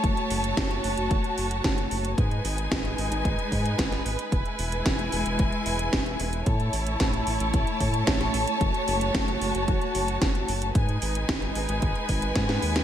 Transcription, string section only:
0.00 2.14 A3 medium
0.00 2.16 F#4 medium
0.00 2.14 C#5 medium
0.00 2.14 A5 medium
2.18 4.30 G#3 medium
2.18 4.30 D#4 medium
2.18 6.43 B4 medium
2.18 4.30 G#5 medium
4.32 6.44 G#3 medium
4.32 6.44 E4 medium
4.32 6.44 G#5 medium
6.46 10.71 A3 medium
6.46 8.59 E4 medium
6.46 10.71 C#5 medium
6.46 10.71 A5 medium
8.61 10.73 F#4 medium
10.75 12.84 G#3 medium
10.75 12.84 D#4 medium
10.75 12.84 B4 medium
10.75 12.84 G#5 medium

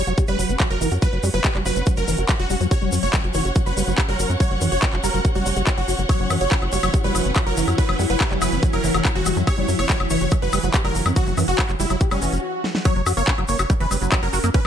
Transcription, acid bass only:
0.07 0.13 F#3 loud
0.18 0.27 G4 medium
0.28 0.37 G3 loud
0.39 0.51 F#3 medium
0.49 0.58 C#4 medium
0.60 0.69 F#3 medium
0.71 0.79 F#3 medium
0.81 0.90 E3 loud
0.92 0.95 F#4 medium
1.02 1.08 F#3 medium
1.13 1.19 F#3 medium
1.23 1.29 G3 loud
1.34 1.40 F#3 loud
1.44 1.53 G4 medium
1.55 1.64 G3 loud
1.66 1.78 F#3 medium
1.76 1.85 C#4 medium
1.87 1.96 F#3 medium
1.97 2.06 F#3 medium
2.08 2.17 E3 loud
2.18 2.22 F#4 medium
2.29 2.35 F#3 medium
2.40 2.45 F#3 medium
2.50 2.56 G3 loud
2.61 2.67 F#3 loud
2.71 2.80 G4 medium
2.82 2.91 G3 loud
2.92 3.04 F#3 medium
3.03 3.12 C#4 medium
3.13 3.22 F#3 medium
3.24 3.33 F#3 medium
3.35 3.44 E3 loud
3.45 3.49 F#4 medium
3.56 3.62 F#3 medium
3.66 3.72 F#3 medium
3.77 3.83 G3 loud
3.87 3.93 F#3 loud
3.98 4.07 G4 medium
4.09 4.17 G3 loud
4.19 4.31 F#3 medium
4.30 4.39 C#4 medium
4.40 4.49 F#3 medium
4.51 4.60 F#3 medium
4.61 4.70 E3 loud
4.72 4.76 F#4 medium
4.83 4.88 F#3 medium
4.93 4.99 F#3 medium
5.04 5.10 G3 loud
5.14 5.20 F#3 loud
5.25 5.34 G4 medium
5.35 5.44 G3 loud
5.46 5.55 G3 medium
5.56 5.62 G3 loud
5.67 5.73 F#3 loud
5.78 5.81 F#3 medium
5.88 5.97 F#4 medium
5.99 6.02 F#3 medium
6.09 6.18 F#3 medium
6.20 6.29 F#3 medium
6.30 6.39 E3 loud
6.41 6.45 F#4 medium
6.52 6.57 F#3 medium
6.62 6.68 F#3 medium
6.73 6.79 G3 loud
6.83 6.89 F#3 loud
6.94 7.03 G4 medium
7.04 7.13 G3 loud
7.15 7.27 F#3 medium
7.25 7.34 C#4 medium
7.36 7.45 F#3 medium
7.47 7.55 F#3 medium
7.57 7.66 E3 loud
7.68 7.71 F#4 medium
7.78 7.84 F#3 medium
7.89 7.95 F#3 medium
7.99 8.05 G3 loud
8.10 8.16 F#3 loud
8.21 8.29 G4 medium
8.31 8.40 G3 loud
8.42 8.54 F#3 medium
8.52 8.61 C#4 medium
8.63 8.72 F#3 medium
8.73 8.82 F#3 medium
8.84 8.93 E3 loud
8.94 8.98 F#4 medium
9.05 9.11 F#3 medium
9.16 9.22 F#3 medium
9.26 9.32 G3 loud
9.37 9.43 F#3 loud
9.47 9.56 G4 medium
9.58 9.67 G3 loud
9.68 9.80 F#3 medium
9.79 9.88 C#4 medium
9.89 9.98 F#3 medium
10.00 10.09 F#3 medium
10.11 10.20 E3 loud
10.21 10.25 F#4 medium
10.32 10.38 F#3 medium
10.42 10.48 F#3 medium
10.53 10.59 G3 loud
10.63 10.69 F#3 loud
10.74 10.83 G4 medium
10.85 10.94 G3 loud
10.95 11.07 F#3 medium
11.06 11.15 C#4 medium
11.16 11.25 F#3 medium
11.27 11.36 F#3 medium
11.37 11.46 E3 loud
11.48 11.52 F#4 medium
11.59 11.64 F#3 medium
11.69 11.75 F#3 medium
11.80 11.86 G3 loud
11.90 11.96 F#3 loud
12.01 12.10 G4 medium
12.11 12.20 G3 loud
12.22 12.34 E3 medium
12.32 12.38 F#3 medium
12.85 12.94 F#3 loud
12.96 13.02 F#3 medium
13.06 13.12 F#4 loud
13.17 13.23 A#3 loud
13.28 13.34 C#4 medium
13.38 13.44 F#3 loud
13.49 13.58 A#3 medium
13.59 13.63 F#4 loud
13.70 13.73 G3 loud
13.80 13.86 E3 loud
13.91 13.97 G3 medium
14.02 14.10 F#3 medium
14.12 14.21 F#3 loud
14.23 14.29 F#3 medium
14.33 14.39 F#4 loud
14.44 14.50 A#3 loud
14.54 14.60 C#4 medium

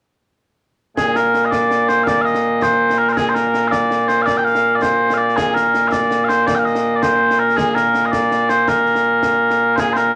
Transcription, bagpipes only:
0.97 10.15 A#2 medium
0.97 10.15 A#3 medium
0.97 1.16 G#4 medium
1.16 1.45 A#4 medium
1.45 1.51 D#5 medium
1.51 1.88 D5 loud
1.88 2.03 C5 medium
2.03 2.08 F5 loud
2.08 2.21 D5 loud
2.21 2.62 D#5 loud
2.21 2.25 F5 loud
2.62 2.98 C5 medium
2.98 3.09 A#4 medium
3.09 3.17 A#4 medium
3.09 3.13 C5 medium
3.17 3.29 G#4 loud
3.29 3.35 C5 medium
3.35 3.68 A#4 loud
3.68 4.08 D5 medium
3.68 3.71 F5 medium
4.08 4.22 C5 loud
4.22 4.37 D5 loud
4.22 4.26 F5 loud
4.37 4.45 G5 medium
4.45 4.75 F5 loud
4.75 4.82 D5 medium
4.82 5.14 C5 medium
5.14 5.37 D5 loud
5.14 5.18 F5 loud
5.37 5.54 G#4 loud
5.54 5.88 A#4 loud
5.88 6.24 D5 medium
5.88 5.92 F5 medium
6.24 6.46 C5 medium
6.24 6.28 F5 medium
6.46 6.55 D5 loud
6.55 6.65 F5 medium
6.55 6.59 G5 medium
6.65 6.96 D#5 loud
6.96 7.02 D5 medium
7.02 7.39 C5 medium
7.39 7.57 A#4 medium
7.57 7.75 G#4 medium
7.75 8.06 A#4 medium
8.06 8.12 D#5 medium
8.12 8.49 D5 medium
8.49 8.69 C5 medium
8.69 9.76 A#4 medium
9.76 9.93 G#4 medium
9.76 9.80 C5 medium
9.93 10.15 A#4 medium
9.93 9.97 C5 medium

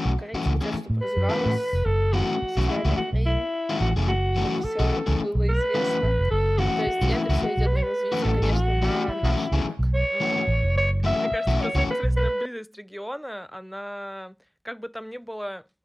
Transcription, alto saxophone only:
1.01 1.86 B4 loud
1.85 2.15 A4 loud
2.13 2.70 F#4 medium
2.69 2.97 E4 medium
2.97 3.10 F#4 medium
3.26 3.77 E4 medium
3.81 3.93 F#4 medium
4.08 4.66 F#4 loud
4.64 5.19 A4 medium
5.49 6.27 B4 loud
6.30 6.60 A4 loud
6.59 7.14 F#4 loud
7.13 7.43 E4 medium
7.41 7.68 F#4 loud
7.67 7.77 B4 loud
7.76 7.84 C#5 medium
7.82 8.24 B4 loud
8.23 8.52 A4 loud
8.52 9.09 F#4 loud
9.08 9.64 E4 medium
9.94 10.72 C#5 loud
10.77 10.90 C#5 loud
11.06 11.62 E5 loud
11.61 11.76 C#5 loud
11.78 11.83 C#5 loud
11.91 12.02 B4 loud
12.16 12.46 B4 loud

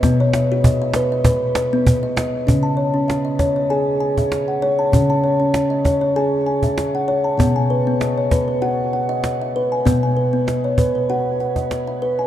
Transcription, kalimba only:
0.03 2.43 B2 medium
0.03 0.34 B3 medium
0.20 0.65 C#5 medium
0.35 0.80 E5 medium
0.52 0.81 F#4 medium
0.66 1.11 D#5 medium
0.82 1.26 E5 medium
0.96 1.24 B4 medium
1.12 1.56 D#5 medium
1.25 1.27 B4 medium
1.56 2.03 B4 medium
1.73 2.03 B3 medium
2.03 2.15 D#5 medium
2.17 2.47 D#5 medium
2.47 4.89 C#3 medium
2.47 2.78 C#4 medium
2.63 3.08 A5 soft
2.77 3.24 C#5 soft
2.94 3.25 C#4 medium
3.08 3.55 E5 soft
3.25 3.70 D#5 medium
3.39 3.55 C#5 medium
3.56 4.01 C#5 soft
3.70 4.01 G#4 medium
3.70 3.99 G#5 medium
4.00 4.48 G#5 medium
4.18 4.48 E5 medium
4.48 4.93 F#5 soft
4.62 4.93 C#5 medium
4.79 5.09 A5 soft
4.92 7.34 C#3 medium
4.92 5.24 C#4 medium
5.10 5.54 A5 soft
5.24 5.71 C#5 medium
5.40 5.70 C#4 medium
5.70 6.15 D#5 medium
5.85 6.00 C#5 medium
6.01 6.46 C#5 medium
6.16 6.47 G#4 medium
6.16 6.45 G#5 medium
6.46 6.94 G#5 soft
6.64 6.94 E5 medium
6.95 7.39 F#5 medium
7.08 7.39 C#5 medium
7.24 7.55 A5 soft
7.38 9.80 B2 medium
7.38 7.69 B3 medium
7.56 8.00 G#5 soft
7.70 8.17 B4 medium
7.87 8.17 B3 medium
8.01 8.48 D#5 medium
8.18 8.62 C#5 medium
8.32 8.47 B4 medium
8.48 8.93 B4 soft
8.62 8.93 F#4 medium
8.62 8.92 F#5 medium
8.93 9.40 F#5 medium
9.09 9.40 D#5 medium
9.42 9.86 E5 medium
9.56 9.86 B4 medium
9.72 10.02 G#5 soft
9.85 12.27 B2 medium
9.85 10.16 B3 medium
10.03 10.47 G#5 soft
10.17 10.64 B4 soft
10.33 10.63 B3 medium
10.47 10.94 D#5 soft
10.64 11.09 C#5 soft
10.78 10.94 B4 medium
10.95 11.40 B4 soft
11.10 11.40 F#4 medium
11.10 11.39 F#5 medium
11.40 11.87 F#5 soft
11.56 11.87 D#5 medium
11.88 12.27 E5 soft
12.02 12.27 B4 medium
12.19 12.27 G#5 soft

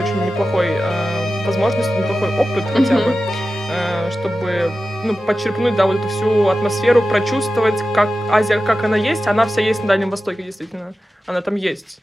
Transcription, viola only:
0.00 0.38 G#4 soft
0.39 0.92 A#4 soft
0.90 1.46 G4 soft
1.45 2.05 A#4 soft
2.04 2.66 G4 soft
2.66 3.29 A#4 soft
3.28 3.90 G4 soft
3.89 4.58 A#4 soft
4.57 5.23 G4 soft
5.24 9.85 G#4 soft

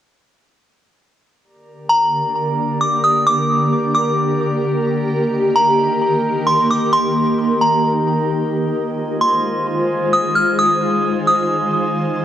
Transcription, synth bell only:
1.89 2.77 A#5 medium
2.81 3.02 D6 medium
3.04 3.25 D#6 medium
3.27 3.91 D6 loud
3.95 5.05 D6 medium
5.55 6.43 A#5 medium
6.47 6.68 C6 medium
6.70 6.92 D6 medium
6.93 7.57 C6 loud
7.61 8.72 A#5 medium
9.21 10.09 C6 medium
10.13 10.35 D#6 medium
10.35 10.57 F6 medium
10.59 11.24 D#6 medium
11.27 12.24 D#6 medium

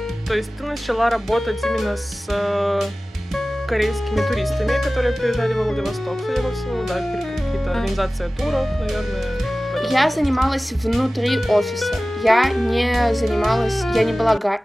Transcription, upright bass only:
0.09 0.26 A1 medium
0.27 1.25 G#1 medium
1.28 2.09 C#2 medium
2.12 2.29 F2 medium
2.30 3.10 F#2 medium
3.14 3.30 F2 medium
3.31 4.12 C#2 medium
4.16 4.32 G2 medium
4.33 5.13 C2 medium
5.18 5.33 C2 medium
5.34 5.82 B1 medium
5.85 6.32 A1 medium
6.36 7.34 A#1 medium
7.37 8.35 F1 medium
8.38 9.36 F1 medium
9.39 10.20 A#1 medium
10.23 10.40 E2 medium
10.41 10.90 D#2 medium
10.93 11.42 G#2 medium
11.43 11.92 F#2 medium
11.93 12.24 F2 medium
12.26 muted upright bass stroke soft
12.44 12.93 D#2 medium
12.94 13.44 C#2 medium
13.45 13.94 B1 medium
13.95 14.38 A#1 medium

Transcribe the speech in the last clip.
То есть ты начала работать именно с э, корейскими туристами, которые приезжали во Владивосток, судя по всему, да, какие-то организации туров, наверное. я контексте. занималась внутри офиса. Я не занималась, я не была га...